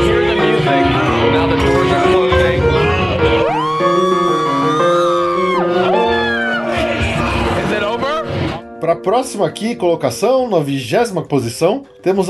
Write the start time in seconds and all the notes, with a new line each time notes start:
Already playing: F3
0.10 G#4
0.39 D#3 F#4
0.66 C#3 F4
0.94 C3 D#4
1.07 A#2
1.21 C#3 A#4
1.62 G#4
1.76 F#4
1.90 F4
2.03 F#3 F#4
2.32 C5
2.61 A#4
2.75 G#4
2.89 F#3 F#4
3.19 E3 A#4
3.48 D#3
3.80 F3 C#5
3.95 F#3
4.11 F3
4.28 D#3
4.45 C#3
4.62 D#3
4.79 F3 C5
5.35 F#3
5.54 F3
5.73 F#3
5.93 A#3 F4 A#4 D5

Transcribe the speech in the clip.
hear the music. Now the doors are closing. Para a próxima aqui, colocação, na vigésima posição, temos